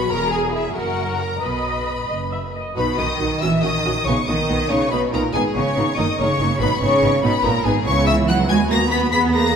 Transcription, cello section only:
0, 0, Header, 1, 2, 480
1, 0, Start_track
1, 0, Key_signature, 5, "major"
1, 0, Tempo, 440529
1, 115, Time_signature, 6, 3, 24, 8
1, 3961, Tempo, 422535
1, 10688, End_track
2, 0, Start_track
2, 0, Title_t, "Cello section"
2, 0, Program_c, 0, 48
2, 117, Note_on_c, 0, 40, 72
2, 700, Note_off_c, 0, 40, 0
2, 817, Note_on_c, 0, 42, 72
2, 1425, Note_off_c, 0, 42, 0
2, 1543, Note_on_c, 0, 47, 58
2, 2157, Note_off_c, 0, 47, 0
2, 2282, Note_on_c, 0, 42, 60
2, 2896, Note_off_c, 0, 42, 0
2, 3016, Note_on_c, 0, 47, 85
2, 3234, Note_off_c, 0, 47, 0
2, 3243, Note_on_c, 0, 51, 88
2, 3719, Note_on_c, 0, 52, 84
2, 3722, Note_off_c, 0, 51, 0
2, 3954, Note_on_c, 0, 51, 83
2, 3958, Note_off_c, 0, 52, 0
2, 4444, Note_off_c, 0, 51, 0
2, 4444, Note_on_c, 0, 49, 84
2, 4535, Note_off_c, 0, 49, 0
2, 4690, Note_on_c, 0, 51, 88
2, 5166, Note_off_c, 0, 51, 0
2, 5168, Note_on_c, 0, 49, 89
2, 5408, Note_on_c, 0, 47, 79
2, 5415, Note_off_c, 0, 49, 0
2, 5653, Note_on_c, 0, 46, 81
2, 5656, Note_off_c, 0, 47, 0
2, 5896, Note_on_c, 0, 44, 85
2, 5899, Note_off_c, 0, 46, 0
2, 5987, Note_off_c, 0, 44, 0
2, 6132, Note_on_c, 0, 49, 86
2, 6610, Note_off_c, 0, 49, 0
2, 6616, Note_on_c, 0, 51, 75
2, 6707, Note_off_c, 0, 51, 0
2, 6857, Note_on_c, 0, 49, 80
2, 7326, Note_off_c, 0, 49, 0
2, 7327, Note_on_c, 0, 47, 87
2, 7568, Note_on_c, 0, 49, 95
2, 7570, Note_off_c, 0, 47, 0
2, 8036, Note_off_c, 0, 49, 0
2, 8048, Note_on_c, 0, 47, 94
2, 8139, Note_off_c, 0, 47, 0
2, 8284, Note_on_c, 0, 46, 81
2, 8524, Note_off_c, 0, 46, 0
2, 8530, Note_on_c, 0, 44, 88
2, 8767, Note_off_c, 0, 44, 0
2, 8771, Note_on_c, 0, 49, 97
2, 9008, Note_on_c, 0, 52, 89
2, 9013, Note_off_c, 0, 49, 0
2, 9251, Note_off_c, 0, 52, 0
2, 9254, Note_on_c, 0, 54, 89
2, 9487, Note_on_c, 0, 56, 102
2, 9493, Note_off_c, 0, 54, 0
2, 9578, Note_off_c, 0, 56, 0
2, 9722, Note_on_c, 0, 58, 95
2, 9813, Note_off_c, 0, 58, 0
2, 9963, Note_on_c, 0, 59, 96
2, 10187, Note_off_c, 0, 59, 0
2, 10201, Note_on_c, 0, 59, 96
2, 10436, Note_off_c, 0, 59, 0
2, 10444, Note_on_c, 0, 58, 94
2, 10688, Note_off_c, 0, 58, 0
2, 10688, End_track
0, 0, End_of_file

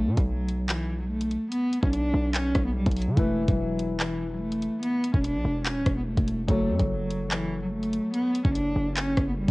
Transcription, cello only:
0, 0, Header, 1, 2, 480
1, 0, Start_track
1, 0, Tempo, 413793
1, 1761, Time_signature, 4, 2, 24, 8
1, 11030, End_track
2, 0, Start_track
2, 0, Title_t, "Cello"
2, 0, Program_c, 0, 42
2, 0, Note_on_c, 0, 57, 107
2, 179, Note_off_c, 0, 57, 0
2, 200, Note_on_c, 0, 55, 79
2, 293, Note_off_c, 0, 55, 0
2, 320, Note_on_c, 0, 54, 95
2, 772, Note_off_c, 0, 54, 0
2, 800, Note_on_c, 0, 52, 94
2, 1138, Note_off_c, 0, 52, 0
2, 1162, Note_on_c, 0, 54, 82
2, 1254, Note_off_c, 0, 54, 0
2, 1283, Note_on_c, 0, 57, 88
2, 1733, Note_off_c, 0, 57, 0
2, 1761, Note_on_c, 0, 59, 101
2, 2099, Note_off_c, 0, 59, 0
2, 2120, Note_on_c, 0, 61, 88
2, 2213, Note_off_c, 0, 61, 0
2, 2240, Note_on_c, 0, 62, 92
2, 2691, Note_off_c, 0, 62, 0
2, 2722, Note_on_c, 0, 61, 94
2, 3059, Note_off_c, 0, 61, 0
2, 3080, Note_on_c, 0, 59, 82
2, 3173, Note_off_c, 0, 59, 0
2, 3201, Note_on_c, 0, 55, 91
2, 3386, Note_off_c, 0, 55, 0
2, 3440, Note_on_c, 0, 54, 86
2, 3625, Note_off_c, 0, 54, 0
2, 3679, Note_on_c, 0, 57, 94
2, 4018, Note_off_c, 0, 57, 0
2, 4040, Note_on_c, 0, 55, 84
2, 4133, Note_off_c, 0, 55, 0
2, 4161, Note_on_c, 0, 54, 85
2, 4612, Note_off_c, 0, 54, 0
2, 4641, Note_on_c, 0, 52, 78
2, 4979, Note_off_c, 0, 52, 0
2, 5000, Note_on_c, 0, 54, 82
2, 5093, Note_off_c, 0, 54, 0
2, 5119, Note_on_c, 0, 57, 81
2, 5571, Note_off_c, 0, 57, 0
2, 5601, Note_on_c, 0, 59, 113
2, 5939, Note_off_c, 0, 59, 0
2, 5961, Note_on_c, 0, 61, 84
2, 6053, Note_off_c, 0, 61, 0
2, 6080, Note_on_c, 0, 62, 94
2, 6531, Note_off_c, 0, 62, 0
2, 6560, Note_on_c, 0, 61, 87
2, 6898, Note_off_c, 0, 61, 0
2, 6920, Note_on_c, 0, 59, 78
2, 7013, Note_off_c, 0, 59, 0
2, 7041, Note_on_c, 0, 57, 77
2, 7492, Note_off_c, 0, 57, 0
2, 7520, Note_on_c, 0, 57, 109
2, 7859, Note_off_c, 0, 57, 0
2, 7880, Note_on_c, 0, 55, 73
2, 7973, Note_off_c, 0, 55, 0
2, 7999, Note_on_c, 0, 54, 97
2, 8451, Note_off_c, 0, 54, 0
2, 8480, Note_on_c, 0, 52, 97
2, 8818, Note_off_c, 0, 52, 0
2, 8840, Note_on_c, 0, 54, 80
2, 8933, Note_off_c, 0, 54, 0
2, 8961, Note_on_c, 0, 57, 82
2, 9412, Note_off_c, 0, 57, 0
2, 9443, Note_on_c, 0, 59, 108
2, 9780, Note_off_c, 0, 59, 0
2, 9802, Note_on_c, 0, 61, 80
2, 9894, Note_off_c, 0, 61, 0
2, 9921, Note_on_c, 0, 62, 85
2, 10372, Note_off_c, 0, 62, 0
2, 10401, Note_on_c, 0, 61, 88
2, 10739, Note_off_c, 0, 61, 0
2, 10760, Note_on_c, 0, 59, 74
2, 10853, Note_off_c, 0, 59, 0
2, 10882, Note_on_c, 0, 55, 94
2, 11030, Note_off_c, 0, 55, 0
2, 11030, End_track
0, 0, End_of_file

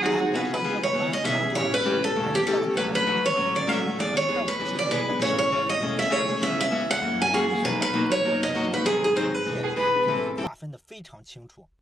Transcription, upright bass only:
0, 0, Header, 1, 2, 480
1, 0, Start_track
1, 0, Key_signature, 4, "minor"
1, 0, Tempo, 304569
1, 517, Time_signature, 4, 2, 24, 8
1, 16501, End_track
2, 0, Start_track
2, 0, Title_t, "Upright bass"
2, 0, Program_c, 0, 32
2, 0, Note_on_c, 0, 39, 69
2, 335, Note_off_c, 0, 39, 0
2, 501, Note_on_c, 0, 37, 77
2, 1276, Note_off_c, 0, 37, 0
2, 1459, Note_on_c, 0, 37, 74
2, 1875, Note_off_c, 0, 37, 0
2, 1942, Note_on_c, 0, 35, 75
2, 2356, Note_off_c, 0, 35, 0
2, 2435, Note_on_c, 0, 33, 81
2, 3203, Note_off_c, 0, 33, 0
2, 3392, Note_on_c, 0, 28, 76
2, 4161, Note_off_c, 0, 28, 0
2, 4347, Note_on_c, 0, 38, 89
2, 5118, Note_off_c, 0, 38, 0
2, 5313, Note_on_c, 0, 33, 74
2, 6081, Note_off_c, 0, 33, 0
2, 6281, Note_on_c, 0, 40, 84
2, 6662, Note_off_c, 0, 40, 0
2, 6759, Note_on_c, 0, 38, 74
2, 7164, Note_off_c, 0, 38, 0
2, 7238, Note_on_c, 0, 37, 79
2, 7644, Note_off_c, 0, 37, 0
2, 7708, Note_on_c, 0, 35, 75
2, 8117, Note_off_c, 0, 35, 0
2, 8186, Note_on_c, 0, 33, 86
2, 8956, Note_off_c, 0, 33, 0
2, 9146, Note_on_c, 0, 28, 74
2, 9916, Note_off_c, 0, 28, 0
2, 10101, Note_on_c, 0, 37, 84
2, 10873, Note_off_c, 0, 37, 0
2, 11051, Note_on_c, 0, 42, 86
2, 11827, Note_off_c, 0, 42, 0
2, 12014, Note_on_c, 0, 35, 89
2, 12789, Note_off_c, 0, 35, 0
2, 12981, Note_on_c, 0, 30, 78
2, 13753, Note_off_c, 0, 30, 0
2, 13948, Note_on_c, 0, 32, 89
2, 14718, Note_off_c, 0, 32, 0
2, 14913, Note_on_c, 0, 28, 79
2, 15681, Note_off_c, 0, 28, 0
2, 15874, Note_on_c, 0, 33, 75
2, 16339, Note_off_c, 0, 33, 0
2, 16359, Note_on_c, 0, 31, 73
2, 16501, Note_off_c, 0, 31, 0
2, 16501, End_track
0, 0, End_of_file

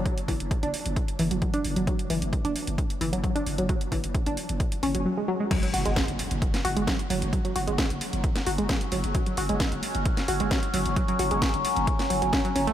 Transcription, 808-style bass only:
0, 0, Header, 1, 2, 480
1, 0, Start_track
1, 0, Tempo, 454545
1, 59, Time_signature, 4, 2, 24, 8
1, 13446, End_track
2, 0, Start_track
2, 0, Title_t, "808-style bass"
2, 0, Program_c, 0, 38
2, 298, Note_on_c, 0, 30, 96
2, 418, Note_off_c, 0, 30, 0
2, 425, Note_on_c, 0, 30, 78
2, 537, Note_off_c, 0, 30, 0
2, 665, Note_on_c, 0, 30, 80
2, 777, Note_off_c, 0, 30, 0
2, 904, Note_on_c, 0, 30, 81
2, 1017, Note_off_c, 0, 30, 0
2, 1259, Note_on_c, 0, 30, 94
2, 1377, Note_off_c, 0, 30, 0
2, 1383, Note_on_c, 0, 30, 83
2, 1496, Note_off_c, 0, 30, 0
2, 1739, Note_on_c, 0, 30, 97
2, 1858, Note_off_c, 0, 30, 0
2, 1864, Note_on_c, 0, 30, 83
2, 1977, Note_off_c, 0, 30, 0
2, 2218, Note_on_c, 0, 30, 99
2, 2336, Note_off_c, 0, 30, 0
2, 2342, Note_on_c, 0, 30, 80
2, 2456, Note_off_c, 0, 30, 0
2, 2581, Note_on_c, 0, 30, 81
2, 2696, Note_off_c, 0, 30, 0
2, 2822, Note_on_c, 0, 30, 84
2, 2936, Note_off_c, 0, 30, 0
2, 3177, Note_on_c, 0, 30, 98
2, 3296, Note_off_c, 0, 30, 0
2, 3302, Note_on_c, 0, 30, 84
2, 3416, Note_off_c, 0, 30, 0
2, 3657, Note_on_c, 0, 30, 99
2, 3775, Note_off_c, 0, 30, 0
2, 3782, Note_on_c, 0, 30, 85
2, 3896, Note_off_c, 0, 30, 0
2, 4138, Note_on_c, 0, 30, 97
2, 4258, Note_off_c, 0, 30, 0
2, 4264, Note_on_c, 0, 30, 79
2, 4377, Note_off_c, 0, 30, 0
2, 4505, Note_on_c, 0, 30, 82
2, 4617, Note_off_c, 0, 30, 0
2, 4745, Note_on_c, 0, 30, 80
2, 4857, Note_off_c, 0, 30, 0
2, 5099, Note_on_c, 0, 30, 98
2, 5218, Note_off_c, 0, 30, 0
2, 5225, Note_on_c, 0, 30, 81
2, 5337, Note_off_c, 0, 30, 0
2, 6058, Note_on_c, 0, 30, 98
2, 6178, Note_off_c, 0, 30, 0
2, 6184, Note_on_c, 0, 30, 81
2, 6297, Note_off_c, 0, 30, 0
2, 6423, Note_on_c, 0, 30, 80
2, 6537, Note_off_c, 0, 30, 0
2, 6663, Note_on_c, 0, 30, 82
2, 6777, Note_off_c, 0, 30, 0
2, 7019, Note_on_c, 0, 30, 99
2, 7138, Note_off_c, 0, 30, 0
2, 7144, Note_on_c, 0, 30, 83
2, 7257, Note_off_c, 0, 30, 0
2, 7498, Note_on_c, 0, 30, 100
2, 7618, Note_off_c, 0, 30, 0
2, 7624, Note_on_c, 0, 30, 84
2, 7737, Note_off_c, 0, 30, 0
2, 7979, Note_on_c, 0, 30, 98
2, 8098, Note_off_c, 0, 30, 0
2, 8104, Note_on_c, 0, 30, 81
2, 8217, Note_off_c, 0, 30, 0
2, 8346, Note_on_c, 0, 30, 83
2, 8458, Note_off_c, 0, 30, 0
2, 8584, Note_on_c, 0, 30, 80
2, 8697, Note_off_c, 0, 30, 0
2, 8939, Note_on_c, 0, 30, 98
2, 9058, Note_off_c, 0, 30, 0
2, 9064, Note_on_c, 0, 30, 81
2, 9177, Note_off_c, 0, 30, 0
2, 9420, Note_on_c, 0, 30, 97
2, 9537, Note_off_c, 0, 30, 0
2, 9544, Note_on_c, 0, 30, 81
2, 9657, Note_off_c, 0, 30, 0
2, 9898, Note_on_c, 0, 30, 96
2, 10018, Note_off_c, 0, 30, 0
2, 10024, Note_on_c, 0, 30, 81
2, 10137, Note_off_c, 0, 30, 0
2, 10265, Note_on_c, 0, 30, 80
2, 10377, Note_off_c, 0, 30, 0
2, 10505, Note_on_c, 0, 30, 81
2, 10617, Note_off_c, 0, 30, 0
2, 10859, Note_on_c, 0, 30, 96
2, 10978, Note_off_c, 0, 30, 0
2, 10984, Note_on_c, 0, 30, 81
2, 11097, Note_off_c, 0, 30, 0
2, 11338, Note_on_c, 0, 30, 99
2, 11458, Note_off_c, 0, 30, 0
2, 11464, Note_on_c, 0, 30, 85
2, 11577, Note_off_c, 0, 30, 0
2, 11819, Note_on_c, 0, 30, 97
2, 11937, Note_off_c, 0, 30, 0
2, 11943, Note_on_c, 0, 30, 83
2, 12056, Note_off_c, 0, 30, 0
2, 12184, Note_on_c, 0, 30, 82
2, 12297, Note_off_c, 0, 30, 0
2, 12423, Note_on_c, 0, 30, 80
2, 12536, Note_off_c, 0, 30, 0
2, 12778, Note_on_c, 0, 30, 98
2, 12898, Note_off_c, 0, 30, 0
2, 12904, Note_on_c, 0, 30, 83
2, 13017, Note_off_c, 0, 30, 0
2, 13259, Note_on_c, 0, 30, 96
2, 13378, Note_off_c, 0, 30, 0
2, 13384, Note_on_c, 0, 30, 82
2, 13446, Note_off_c, 0, 30, 0
2, 13446, End_track
0, 0, End_of_file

